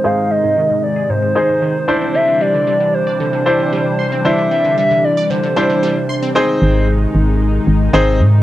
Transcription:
Already playing: analog synth pad C3 D#3 G#3 D#4
0.04 synth pluck G#2, grand piano D#4 G#4 C5, soft synth lead F5
0.17 synth pluck G#2
0.31 synth pluck D#3, soft synth lead D#5
0.44 synth pluck G#2
0.57 synth pluck D#3
0.70 synth pluck G#2
0.83 soft synth lead D5
0.96 synth pluck G#4
1.09 synth pluck G#2, soft synth lead C5
1.23 synth pluck G#2
1.35 synth pluck D#3, grand piano D#4 G#4 C5
1.49 synth pluck G#2
1.62 synth pluck D#3
1.88 analog synth pad C3 E3 G3 D4, grand piano D4 E4 C5, synth pluck C6
2.01 synth pluck C4
2.15 synth pluck D3, soft synth lead E5
2.28 synth pluck D3
2.41 synth pluck G3, soft synth lead D5
2.54 synth pluck D3
2.67 synth pluck G3
2.80 synth pluck D3
2.94 soft synth lead C5
3.07 synth pluck D5
3.20 synth pluck D3, soft synth lead C5
3.33 synth pluck D3
3.46 synth pluck G3, grand piano D4 E4 C5
3.59 synth pluck D3
3.73 synth pluck G3
3.99 synth pluck C6
4.12 synth pluck C4
4.25 synth pluck D3, grand piano D4 E4 C5, soft synth lead E5
4.38 synth pluck D3
4.51 synth pluck G3, soft synth lead E5
4.65 synth pluck D3
4.78 synth pluck G3, soft synth lead E5
4.91 synth pluck D3
5.04 soft synth lead D5
5.17 synth pluck D5
5.30 synth pluck D3, soft synth lead C5
5.43 synth pluck D3
5.56 synth pluck G3, grand piano D4 E4 C5
5.70 synth pluck D3
5.83 synth pluck G3
6.09 synth pluck C6
6.23 synth pluck C4
6.35 analog synth pad C3 D#3 G#3 D#4, grand piano C4 D#4 G#4 C5
6.62 fm bass G#1
7.15 fm bass G#1
7.67 fm bass G#1
7.93 fm bass G#1, grand piano C4 D#4 G#4 C5
8.20 fm bass G#2

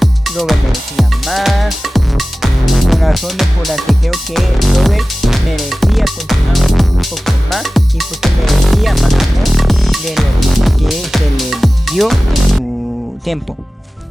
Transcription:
0.02 kick, closed hi-hat, tambourine, shaker
0.15 shaker
0.26 open hi-hat, tambourine, high woodblock, shaker
0.39 closed hi-hat, shaker
0.50 wobble bass D#1, kick, snare, clap, closed hi-hat, tambourine, shaker
0.75 open hi-hat, shaker
0.88 closed hi-hat, shaker
0.99 kick, closed hi-hat, tambourine, shaker
1.12 snare, high woodblock
1.23 open hi-hat, tambourine, shaker
1.36 snare, closed hi-hat, shaker
1.47 kick, snare, clap, closed hi-hat, tambourine, shaker
1.61 shaker
1.71 open hi-hat, tambourine, shaker
1.84 snare, closed hi-hat, high woodblock, shaker
1.96 wobble bass D#1, kick, closed hi-hat, tambourine, shaker
2.09 shaker
2.20 open hi-hat, tambourine, high woodblock, shaker
2.33 closed hi-hat, shaker
2.43 wobble bass F1, kick, snare, clap, closed hi-hat, tambourine, shaker
2.68 open hi-hat, tambourine, shaker
2.81 wobble bass F1, closed hi-hat, shaker
2.92 kick, closed hi-hat, tambourine, shaker
3.16 open hi-hat, tambourine, shaker
3.30 snare, closed hi-hat, shaker
3.40 kick, snare, clap, closed hi-hat, tambourine, shaker
3.65 open hi-hat, tambourine, shaker
3.78 snare, closed hi-hat, high woodblock, shaker
3.89 kick, closed hi-hat, tambourine, shaker
4.03 shaker
4.13 open hi-hat, tambourine, high woodblock, shaker
4.27 closed hi-hat, shaker
4.37 wobble bass D#1, kick, snare, clap, closed hi-hat, tambourine, shaker
4.62 wobble bass F#1, open hi-hat, shaker
4.75 closed hi-hat, shaker
4.86 kick, closed hi-hat, tambourine, shaker
4.99 snare, high woodblock
5.10 open hi-hat, tambourine, shaker
5.23 wobble bass D#1, snare, closed hi-hat, shaker
5.33 kick, snare, clap, closed hi-hat, tambourine, shaker
5.58 open hi-hat, tambourine, shaker
5.72 snare, closed hi-hat, high woodblock, shaker
5.82 wobble bass D#1, kick, closed hi-hat, tambourine, shaker
5.96 shaker
6.07 open hi-hat, tambourine, high woodblock, shaker
6.20 closed hi-hat, shaker
6.30 wobble bass F1, kick, snare, clap, closed hi-hat, tambourine, shaker
6.55 open hi-hat, tambourine, shaker
6.68 wobble bass F1, closed hi-hat, shaker
6.79 kick, closed hi-hat, tambourine, shaker
7.03 open hi-hat, tambourine, shaker
7.17 snare, closed hi-hat, shaker
7.27 kick, snare, clap, closed hi-hat, tambourine, shaker
7.52 open hi-hat, tambourine, shaker
7.65 snare, closed hi-hat, high woodblock, shaker
7.76 kick, closed hi-hat, tambourine, shaker
7.90 shaker
8.00 open hi-hat, tambourine, high woodblock, shaker
8.13 closed hi-hat, shaker
8.24 wobble bass D#1, kick, snare, clap, closed hi-hat, tambourine, shaker
8.48 wobble bass F#1, clap, open hi-hat, shaker
8.62 closed hi-hat, shaker
8.73 kick, closed hi-hat, tambourine, shaker
8.86 wobble bass D#1, snare, high woodblock
8.97 open hi-hat, tambourine, shaker
9.10 wobble bass F1, snare, closed hi-hat, shaker
9.21 kick, snare, clap, closed hi-hat, tambourine, shaker
9.35 shaker
9.45 wobble bass D#1, open hi-hat, tambourine, shaker
9.59 snare, closed hi-hat, high woodblock, shaker
9.70 wobble bass D#1, kick, closed hi-hat, crash, tambourine, shaker
9.83 shaker
9.93 open hi-hat, ride, tambourine, high woodblock, shaker
10.07 closed hi-hat, shaker
10.17 wobble bass F1, kick, snare, clap, closed hi-hat, tambourine, shaker
10.42 open hi-hat, ride, tambourine, shaker
10.55 wobble bass F1, closed hi-hat, shaker
10.66 kick, closed hi-hat, tambourine, shaker
10.91 open hi-hat, ride, tambourine, shaker
11.04 snare, closed hi-hat, shaker
11.14 kick, snare, clap, closed hi-hat, tambourine, shaker
11.39 open hi-hat, ride, tambourine, shaker
11.52 snare, closed hi-hat, high woodblock, shaker
11.63 kick, closed hi-hat, tambourine, shaker
11.77 shaker
11.87 open hi-hat, ride, tambourine, high woodblock, shaker
12.01 closed hi-hat, shaker
12.11 wobble bass D#1, kick, snare, clap, closed hi-hat, tambourine, shaker
12.36 wobble bass F#1, open hi-hat, ride, shaker
12.49 closed hi-hat, shaker

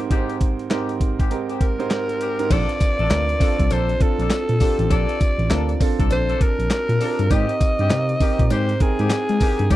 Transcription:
Already playing: grand piano G#2 C4 D#4 G4 A#4
0.10 grand piano G#2 C4 D#4 G4 C5, horn section G#3 C4 G4, kick, closed hi-hat
0.29 closed hi-hat
0.41 kick, closed hi-hat
0.59 closed hi-hat
0.70 grand piano G#2 C4 D#4 G4 A#4, horn section G#3 C4 G4, snare, clap, closed hi-hat
0.89 closed hi-hat
1.00 kick, closed hi-hat
1.19 horn section G#3 C4 G4, kick, closed hi-hat
1.30 grand piano G#2 C4 D#4 G4 A#4, closed hi-hat
1.49 horn section G#3 C4 G4, closed hi-hat
1.61 alto saxophone A#4, kick, closed hi-hat
1.79 grand piano G#2 C4 D#4 G4 C5, closed hi-hat
1.90 snare, clap, closed hi-hat
2.09 closed hi-hat
2.20 horn section G#3 C4 G4, closed hi-hat
2.39 grand piano G#2 C4 D#4 G4 A#4, closed hi-hat
2.50 tine electric piano A#1, horn section A#3 D4 A4, grand piano C4 D4 F4 A4, alto saxophone D5, kick, closed hi-hat, crash, tambourine, cowbell
2.69 closed hi-hat
2.80 kick, closed hi-hat, tambourine
2.99 tine electric piano A1, horn section A#3 D4 A4, closed hi-hat
3.10 tine electric piano D2, grand piano C4 D4 F4 A#4, snare, clap, closed hi-hat, tambourine, cowbell
3.29 closed hi-hat
3.40 horn section A#3 D4 A4, grand piano C4 D4 F4 A4, kick, open hi-hat, tambourine
3.59 tine electric piano C2, kick, closed hi-hat
3.70 tine electric piano A#1, horn section A#3 D4 A4, alto saxophone C5, closed hi-hat, tambourine, cowbell
3.89 closed hi-hat
4.00 grand piano C4 D4 F4 A4, alto saxophone A4, kick, closed hi-hat
4.19 tine electric piano A#1, horn section A#3 D4 A4, closed hi-hat
4.30 snare, clap, closed hi-hat, tambourine, cowbell
4.49 tine electric piano A#2, closed hi-hat
4.60 horn section A#3 D4 A4, grand piano C4 D4 F4 G4, kick, open hi-hat, tambourine
4.79 tine electric piano A1, closed hi-hat
4.90 tine electric piano A#1, horn section A#3 D4 A4, alto saxophone D5, kick, closed hi-hat, tambourine, cowbell
5.09 closed hi-hat
5.21 kick, closed hi-hat, tambourine
5.39 tine electric piano A1, closed hi-hat
5.50 tine electric piano D2, horn section A#3 D4 A4, grand piano C4 D4 F4 A#4, snare, clap, closed hi-hat, tambourine, cowbell
5.69 closed hi-hat
5.80 grand piano C4 D4 F4 A4, kick, open hi-hat, tambourine
5.99 tine electric piano C2, horn section A#3 D4 A4, kick, closed hi-hat
6.10 tine electric piano A#1, grand piano C4 D4 F4 A5, alto saxophone C5, closed hi-hat, tambourine, cowbell
6.29 horn section A#3 D4 A4, closed hi-hat
6.41 alto saxophone A#4, kick, closed hi-hat
6.59 tine electric piano A#1, closed hi-hat
6.70 snare, clap, closed hi-hat, tambourine, cowbell
6.89 tine electric piano A#2, closed hi-hat
7.00 horn section A#3 D4 A4, grand piano C4 D4 F4 A#4, open hi-hat, tambourine
7.19 tine electric piano G2, closed hi-hat
7.30 tine electric piano G#2, horn section G#3 C4 G4, grand piano C4 D#4 G4 A#4, alto saxophone D#5, kick, closed hi-hat, tambourine, cowbell
7.49 closed hi-hat
7.61 kick, closed hi-hat, tambourine
7.79 tine electric piano G2, horn section G#3 C4 G4, closed hi-hat
7.90 tine electric piano C3, grand piano C4 D#4 G4 A#4, snare, clap, closed hi-hat, tambourine, cowbell
8.09 closed hi-hat
8.20 horn section G#3 C4 G4, grand piano C4 D#4 G4 A#4, kick, open hi-hat, tambourine
8.39 tine electric piano A#2, kick, closed hi-hat
8.50 tine electric piano G#2, horn section G#3 C4 G4, alto saxophone C5, closed hi-hat, tambourine, cowbell
8.69 closed hi-hat
8.80 grand piano C4 D#4 A#4 G5, alto saxophone G#4, kick, closed hi-hat
8.99 tine electric piano G#2, horn section G#3 C4 G4, closed hi-hat
9.10 snare, clap, closed hi-hat, tambourine, cowbell
9.29 tine electric piano G#3, closed hi-hat
9.40 horn section G#3 C4 G4, grand piano C4 D#4 A#4 G5, kick, open hi-hat, tambourine
9.59 tine electric piano G2, closed hi-hat
9.70 tine electric piano G#2, horn section G#3 C4 G4, alto saxophone D5, kick, closed hi-hat, tambourine, cowbell

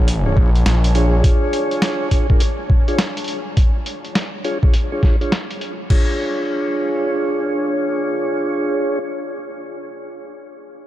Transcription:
Already playing: analog synth bass A#1, ambient pad D4 C#5 G#5
0.08 closed hi-hat
0.26 tonewheel organ D4 F4 G#4 C#5
0.37 analog synth bass A#1, kick
0.56 closed hi-hat
0.66 analog synth bass A#1, snare, closed hi-hat
0.84 closed hi-hat
0.95 tonewheel organ D4 F4 G#4 C#5, closed hi-hat
1.24 kick, closed hi-hat
1.53 closed hi-hat
1.71 closed hi-hat
1.82 snare, closed hi-hat
2.11 tonewheel organ D4 F4 G#4 C#5, kick, closed hi-hat
2.30 tonewheel organ D4 F4 G#4 A#4, kick
2.40 closed hi-hat
2.70 kick
2.88 tonewheel organ D4 F4 G#4 C#5, closed hi-hat
2.99 snare, closed hi-hat
3.17 closed hi-hat
3.24 closed hi-hat
3.28 closed hi-hat
3.57 kick, closed hi-hat
3.86 closed hi-hat
4.05 closed hi-hat
4.15 snare, closed hi-hat
4.44 tonewheel organ D4 F4 G#4 C#5, closed hi-hat
4.63 tonewheel organ D4 F4 G#4 C#5, kick
4.74 closed hi-hat
4.92 tonewheel organ D4 F4 G#4 C#5
5.03 kick, snare
5.21 tonewheel organ D4 F4 G#4 C#5, closed hi-hat
5.32 snare, closed hi-hat
5.51 closed hi-hat
5.61 closed hi-hat
5.90 tonewheel organ D4 F4 G#4 C#5, ambient pad D4, kick, crash
6.01 ambient pad A#4
6.11 ambient pad C#5
6.17 ambient pad G#5

